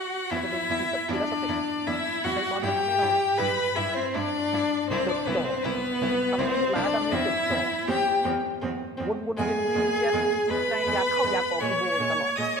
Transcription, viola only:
0.00 0.32 F#4 loud
0.30 1.10 E4 loud
1.08 1.89 D4 loud
1.87 2.26 E4 loud
2.24 2.62 F#4 loud
2.63 3.40 G4 loud
3.38 3.77 B4 loud
3.76 3.98 E4 loud
3.96 4.16 C4 medium
4.14 4.89 D4 loud
4.90 5.09 C4 loud
5.08 5.28 D4 loud
5.27 5.46 B3 loud
5.45 5.67 C4 medium
5.65 6.40 B3 loud
6.38 6.77 C4 loud
6.75 7.12 D4 loud
7.13 7.89 E4 loud
7.88 8.25 G4 loud
9.38 10.52 G#4 loud
10.50 11.61 B4 loud
11.62 12.39 C#5 loud
12.37 12.59 D#5 loud

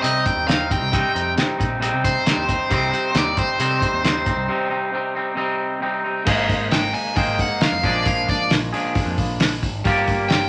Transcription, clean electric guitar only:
0.01 0.47 C3 medium
0.01 0.48 G3 medium
0.01 0.48 C4 medium
0.01 0.49 D#4 loud
0.47 0.91 C3 medium
0.47 0.72 G3 medium
0.47 0.71 C4 medium
0.47 0.69 D#4 medium
0.69 0.92 G3 soft
0.69 0.93 C4 medium
0.69 0.93 D#4 medium
0.92 1.37 C3 medium
0.92 1.17 G3 medium
0.92 1.16 C4 loud
0.92 1.14 D#4 loud
1.15 1.37 G3 soft
1.15 1.38 C4 soft
1.15 1.39 D#4 medium
1.37 1.80 C3 medium
1.37 1.60 G3 medium
1.37 1.59 C4 medium
1.37 1.58 D#4 medium
1.58 1.81 G3 medium
1.58 1.82 C4 medium
1.58 1.82 D#4 medium
1.80 2.25 C3 medium
1.80 2.26 G3 medium
1.80 2.27 C4 medium
1.80 2.27 D#4 medium
2.25 2.69 C3 medium
2.25 2.49 G3 medium
2.25 2.48 C4 medium
2.25 2.47 D#4 medium
2.47 2.70 G3 medium
2.47 2.71 C4 medium
2.47 2.71 D#4 medium
2.70 3.13 C3 medium
2.70 2.93 G3 medium
2.70 2.92 C4 loud
2.70 2.91 D#4 loud
2.91 3.15 G3 soft
2.91 3.15 C4 medium
2.91 3.16 D#4 medium
3.13 3.58 C3 medium
3.13 3.39 G3 medium
3.13 3.38 C4 medium
3.13 3.37 D#4 medium
3.37 3.59 G3 medium
3.37 3.60 C4 medium
3.37 3.61 D#4 medium
3.59 4.02 C3 medium
3.59 4.03 G3 medium
3.59 4.05 C4 medium
3.59 4.05 D#4 medium
4.03 4.47 C3 medium
4.03 4.27 G3 medium
4.03 4.27 C4 medium
4.03 4.26 D#4 medium
4.27 4.48 G3 soft
4.27 4.48 C4 medium
4.27 4.49 D#4 medium
4.49 4.91 C3 medium
4.49 4.71 G3 medium
4.49 4.70 C4 medium
4.49 4.69 D#4 medium
4.70 4.92 G3 medium
4.70 4.94 C4 medium
4.70 4.94 D#4 medium
4.93 5.34 C3 medium
4.93 5.16 G3 medium
4.93 5.15 C4 medium
4.93 5.14 D#4 medium
5.15 5.35 G3 medium
5.15 5.36 C4 medium
5.15 5.37 D#4 medium
5.35 5.80 C3 medium
5.35 5.81 G3 medium
5.35 5.81 C4 medium
5.35 5.82 D#4 medium
5.81 6.25 C3 medium
5.81 6.05 G3 medium
5.81 6.04 C4 medium
5.81 6.03 D#4 medium
6.04 6.26 G3 soft
6.04 6.26 C4 medium
6.04 6.25 D#4 medium
6.25 7.15 G#3 medium
6.25 7.16 A#3 medium
6.25 7.15 D#4 medium
6.25 7.17 G#4 medium
6.25 7.16 C5 medium
7.15 7.82 G#3 medium
7.15 7.83 A#3 medium
7.15 7.83 D#4 medium
7.15 7.83 G#4 medium
7.15 7.83 C5 medium
7.82 8.71 A#2 medium
7.82 8.74 F3 medium
7.82 8.72 G#3 medium
7.82 8.73 D4 medium
7.82 8.71 G#4 medium
8.73 9.62 A#2 medium
8.73 9.84 F3 medium
8.73 9.62 G#3 medium
8.73 9.62 D4 medium
8.73 9.61 G#4 medium
9.84 10.49 G3 loud
9.84 10.49 A#3 loud
9.84 10.49 F4 medium
9.84 10.49 G4 medium
9.84 10.49 D5 loud

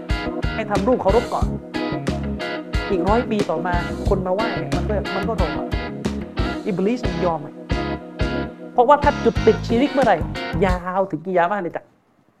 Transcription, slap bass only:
0.26 muted slap bass stroke soft
0.44 0.56 D#2 medium
0.76 0.88 C#2 medium
1.09 1.21 C2 medium
1.42 1.54 C#2 loud
1.75 muted slap bass stroke soft
1.92 2.04 C#3 loud
2.08 2.33 C#2 medium
2.91 muted slap bass stroke soft
3.08 3.20 D#2 medium
3.73 3.86 C#2 medium
3.90 4.02 C2 medium
4.06 4.19 C#2 loud
4.40 muted slap bass stroke soft
4.56 4.74 C#3 loud
4.73 4.98 C#2 medium
5.55 muted slap bass stroke medium
5.73 5.85 D#2 medium
6.05 6.17 C#2 loud
6.39 6.51 C2 medium
7.05 7.27 C#2 loud
7.71 7.93 C#2 medium
8.21 8.43 C#2 loud
9.03 9.26 C#2 medium
9.36 9.74 G#1 loud
10.03 muted slap bass stroke soft
10.20 10.32 F#1 medium
10.53 10.65 F#1 medium

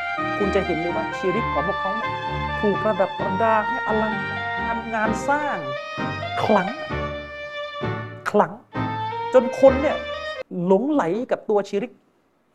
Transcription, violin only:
0.00 1.37 G5 medium
1.36 3.21 A5 medium
3.20 3.65 A#5 medium
3.66 3.88 A#5 medium
3.89 4.14 A5 medium
4.12 4.38 G5 medium
4.36 4.61 F5 medium
4.59 4.82 G5 medium
4.83 5.04 G5 medium
5.06 5.44 C5 medium
5.42 5.78 D5 medium
5.77 6.24 D#5 medium
6.22 6.47 F5 medium
6.46 6.69 G5 medium
6.68 6.93 D#5 medium
6.92 7.12 D5 medium
7.12 8.01 D5 medium
8.74 9.12 A4 medium
9.11 9.45 A#4 medium
9.45 9.93 C5 medium
9.91 10.15 D5 medium
10.13 10.37 D#5 medium
10.39 10.42 C5 medium

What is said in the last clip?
คุณจะเห็นเลยว่าชีริกของพวกเขาเนี่ยถูกประดับประดาให้อลังการงานสร้างขลังอะขลังจนคนเนี่ยหลงไหลกับตัวชิริก